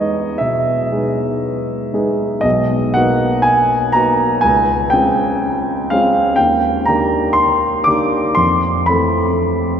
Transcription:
0.00 2.47 E2 soft
0.00 0.92 G#3 soft
0.00 0.93 B3 soft
0.00 0.92 D#4 soft
0.00 0.93 G#4 soft
0.00 2.47 C#5 medium
0.00 2.41 D#5 medium
0.38 0.91 B2 soft
0.38 1.92 E5 medium
0.92 1.90 G#3 soft
0.92 1.90 B3 soft
0.92 1.90 D#4 soft
0.92 1.90 G#4 soft
1.93 2.40 G#3 soft
1.93 2.40 B3 soft
1.93 2.40 D#4 soft
1.93 2.41 G#4 soft
2.41 2.92 B1 soft
2.41 2.93 D#5 medium
2.94 3.90 A#3 soft
2.94 3.91 B3 soft
2.94 3.91 D#4 soft
2.94 3.91 F#4 soft
2.94 3.44 F#5 medium
3.42 3.93 G#5 medium
3.92 4.41 A#3 soft
3.92 4.40 B3 soft
3.92 4.41 D#4 soft
3.92 4.41 F#4 soft
3.92 4.44 A#5 medium
4.41 4.92 C#2 soft
4.41 4.92 G#5 medium
4.90 5.87 G#3 soft
4.90 5.86 C4 soft
4.90 5.87 C#4 soft
4.90 5.87 F4 soft
4.90 5.89 G5 medium
5.90 6.35 G#3 soft
5.90 6.36 C4 soft
5.90 6.36 C#4 soft
5.90 6.36 F4 soft
5.90 6.39 F5 medium
6.36 6.86 D#2 soft
6.36 6.86 G5 medium
6.86 7.84 D#3 soft
6.86 7.84 A#3 soft
6.86 7.84 D4 soft
6.86 7.85 G4 soft
6.86 7.36 A#5 medium
7.33 7.86 C6 medium
7.84 8.34 D#3 soft
7.84 8.34 A#3 soft
7.84 8.34 D4 soft
7.84 8.34 G4 soft
7.84 8.37 D6 medium
8.35 8.87 F2 soft
8.35 8.88 C6 medium
8.86 9.80 E3 soft
8.86 9.80 A3 soft
8.86 9.80 C4 soft
8.86 9.80 A4 soft
8.86 9.80 B5 medium

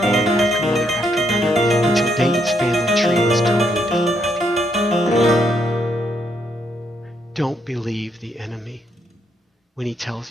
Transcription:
0.03 0.26 G#2 medium
0.03 0.15 F5 medium
0.13 0.22 D#5 medium
0.13 0.23 C6 medium
0.26 0.52 G#3 soft
0.26 0.39 F4 medium
0.39 0.48 D#5 medium
0.39 0.48 C6 medium
0.51 0.60 D#5 soft
0.51 0.61 C6 medium
0.63 0.76 D#3 soft
0.76 0.88 D#5 medium
0.89 0.98 D#5 medium
0.89 0.98 C6 medium
1.03 1.16 F4 medium
1.17 1.25 D#5 medium
1.17 1.26 C6 medium
1.29 1.54 G#3 soft
1.29 1.38 D#5 soft
1.29 1.38 C6 medium
1.42 1.54 D#3 medium
1.56 1.80 A#2 medium
1.56 1.68 F5 medium
1.70 1.78 D#5 soft
1.70 1.79 G#5 medium
1.83 2.09 G#3 soft
1.83 1.95 F4 medium
1.96 2.05 D#5 soft
1.96 2.05 G#5 medium
2.06 2.16 D#5 medium
2.06 2.17 G#5 medium
2.20 2.34 F3 medium
2.34 2.45 D#5 medium
2.47 2.57 D#5 soft
2.47 2.57 G#5 medium
2.59 2.74 F4 medium
2.74 2.84 D#5 soft
2.74 2.84 G#5 medium
2.88 3.16 G#3 soft
2.88 2.98 D#5 soft
2.88 2.98 G#5 medium
3.03 3.17 F3 medium
3.16 3.45 A#2 medium
3.16 3.32 F5 medium
3.30 3.41 D5 soft
3.30 3.42 G#5 medium
3.45 3.77 G#3 soft
3.45 3.61 F4 soft
3.60 3.71 D5 soft
3.60 3.71 G#5 soft
3.76 3.87 D5 soft
3.76 3.87 G#5 medium
3.91 4.07 F3 soft
4.07 4.22 D5 medium
4.24 4.35 D5 soft
4.24 4.35 G#5 medium
4.41 4.57 F4 soft
4.57 4.68 D5 soft
4.57 4.69 G#5 soft
4.74 5.07 G#3 soft
4.74 4.86 D5 soft
4.74 4.86 G#5 soft
4.91 5.07 F3 soft
5.06 8.87 D#2 medium
5.12 8.92 A#2 soft
5.16 8.97 G3 soft
5.20 9.01 A#3 soft
5.20 9.05 D#4 soft
5.29 9.10 G4 soft

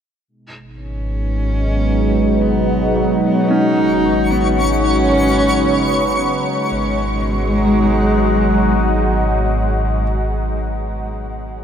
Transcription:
0.28 3.44 G#1 medium
0.28 3.49 B2 medium
0.28 6.69 G#3 medium
0.28 6.69 D#4 medium
0.63 3.50 G#3 medium
0.80 2.43 C#4 medium
0.98 6.70 F#3 medium
1.71 6.70 D#4 medium
1.71 6.70 F#4 medium
2.42 3.22 B3 medium
2.96 4.24 F#3 soft
3.24 3.50 B3 medium
3.49 6.67 G#1 medium
3.49 6.71 C#3 medium
3.49 6.10 C#4 medium
3.49 4.32 D#4 loud
3.53 6.75 C#5 medium
3.53 6.75 C#6 medium
3.83 6.71 B3 medium
4.04 6.63 D#3 medium
4.31 4.59 B3 medium
4.57 6.18 C#4 medium
5.11 7.71 A#4 medium
6.70 10.03 G#1 medium
6.70 10.05 B2 medium
6.70 10.02 G#3 medium
6.70 10.03 G#3 medium
6.70 10.03 D#4 medium
6.70 10.03 B4 soft
6.87 10.19 F#3 medium
7.04 10.36 G#3 medium
7.20 10.53 D#4 medium
7.34 10.66 F#4 medium

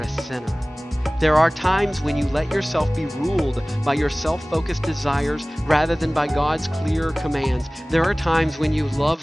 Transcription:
0.00 0.14 C#2 medium
0.00 0.43 C#3 medium
0.00 0.48 C#3 medium
0.00 9.13 G#3 medium
0.00 0.18 B3 medium
0.00 5.09 B3 medium
0.00 0.45 E4 medium
0.00 0.54 E4 medium
0.00 1.64 G#4 medium
0.00 open hi-hat soft
0.18 0.77 B3 medium
0.18 snare medium
0.18 shaker medium
0.33 open hi-hat soft
0.33 shaker soft
0.47 0.58 B1 loud
0.47 2.80 B2 medium
0.47 5.10 D#3 medium
0.47 7.43 F#4 medium
0.47 kick loud
0.47 open hi-hat medium
0.47 shaker soft
0.62 open hi-hat soft
0.77 1.35 B3 medium
0.77 shaker medium
0.91 1.29 B1 medium
0.91 open hi-hat soft
0.91 shaker soft
1.05 3.39 D#4 medium
1.05 1.66 G#5 loud
1.05 kick loud
1.05 snare medium
1.05 open hi-hat medium
1.05 shaker soft
1.20 open hi-hat soft
1.34 1.45 B1 loud
1.34 2.51 B3 medium
1.34 shaker medium
1.50 shaker soft
1.64 1.85 F#1 medium
1.64 2.22 G#4 medium
1.64 2.09 F#5 loud
1.64 kick loud
1.64 open hi-hat medium
1.64 shaker soft
1.78 open hi-hat soft
1.93 2.30 F#1 medium
1.93 shaker medium
2.07 2.53 E5 loud
2.07 shaker soft
2.22 3.42 G#4 medium
2.22 kick loud
2.22 open hi-hat medium
2.22 shaker soft
2.36 2.74 B1 medium
2.36 open hi-hat soft
2.51 3.10 B3 medium
2.51 2.81 D#5 medium
2.51 snare medium
2.51 shaker medium
2.66 shaker soft
2.80 2.91 G#1 medium
2.80 5.14 G#2 medium
2.80 3.37 B4 loud
2.80 kick loud
2.80 open hi-hat medium
2.80 shaker soft
2.94 open hi-hat soft
3.10 3.67 B3 medium
3.10 shaker medium
3.24 3.61 G#1 medium
3.24 open hi-hat soft
3.24 shaker soft
3.38 4.26 F#4 medium
3.38 4.80 B4 medium
3.38 kick loud
3.38 snare medium
3.38 open hi-hat medium
3.38 shaker soft
3.53 open hi-hat soft
3.68 3.78 G#1 medium
3.68 4.84 B3 medium
3.68 shaker medium
3.83 shaker soft
3.97 4.18 D#2 medium
3.97 4.55 G#4 medium
3.97 kick medium
3.97 open hi-hat medium
3.97 shaker soft
4.11 open hi-hat soft
4.26 4.63 D#2 medium
4.26 5.71 F#4 medium
4.26 shaker medium
4.41 shaker soft
4.54 5.75 G#4 medium
4.54 kick loud
4.54 open hi-hat medium
4.54 shaker soft
4.69 5.07 G#1 medium
4.69 open hi-hat soft
4.83 5.20 B3 medium
4.83 snare medium
4.83 shaker medium
4.99 shaker soft
5.12 5.24 A#1 loud
5.12 7.44 C#3 medium
5.12 7.43 A#3 medium
5.12 7.47 A#3 medium
5.12 kick loud
5.12 open hi-hat soft
5.12 shaker soft
5.14 open hi-hat soft
5.18 open hi-hat soft
5.20 open hi-hat soft
5.22 open hi-hat medium
5.25 open hi-hat medium
5.27 open hi-hat soft
5.42 6.01 C#4 medium
5.42 shaker medium
5.56 5.95 A#1 medium
5.56 open hi-hat soft
5.56 shaker soft
5.70 6.59 F#4 medium
5.70 6.31 G#5 medium
5.70 kick loud
5.70 snare medium
5.70 open hi-hat medium
5.70 shaker soft
5.85 open hi-hat soft
6.01 6.12 A#1 loud
6.01 7.17 C#4 medium
6.01 shaker medium
6.15 shaker soft
6.27 6.51 F#1 medium
6.27 6.88 G#4 medium
6.27 6.74 F#5 loud
6.27 kick loud
6.27 open hi-hat medium
6.27 shaker soft
6.58 6.96 F#2 medium
6.58 7.53 F#4 medium
6.58 open hi-hat soft
6.58 shaker medium
6.71 7.13 E5 medium
6.71 shaker soft
6.88 8.64 G#4 medium
6.88 kick loud
6.88 open hi-hat medium
6.88 shaker soft
6.95 open hi-hat soft
7.02 7.40 A#1 medium
7.02 open hi-hat soft
7.09 open hi-hat soft
7.15 7.76 C#4 medium
7.15 7.46 F#5 medium
7.15 snare medium
7.15 shaker medium
7.31 shaker soft
7.43 7.57 C#2 loud
7.43 9.13 C#3 medium
7.43 9.13 B3 medium
7.43 9.13 E4 medium
7.43 8.05 A#5 loud
7.43 kick loud
7.43 open hi-hat medium
7.43 shaker soft
7.60 open hi-hat soft
7.76 8.35 B3 medium
7.76 shaker medium
7.90 8.28 C#2 medium
7.90 open hi-hat soft
7.90 shaker soft
8.02 9.13 G#5 medium
8.02 kick loud
8.02 snare medium
8.02 open hi-hat medium
8.02 shaker soft
8.06 8.92 E4 medium
8.19 open hi-hat soft
8.34 8.45 C#2 loud
8.34 9.13 B3 medium
8.34 shaker medium
8.49 open hi-hat soft
8.62 8.93 G#1 medium
8.62 9.13 G#4 medium
8.62 kick loud
8.62 open hi-hat medium
8.62 shaker soft
8.78 open hi-hat soft
8.92 9.13 C#2 medium
8.92 9.13 E4 medium
8.92 shaker medium
9.07 shaker soft

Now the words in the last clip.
a sinner. There are times when you let yourself be ruled by your self focused desires rather than by God's clear commands. There are times when you love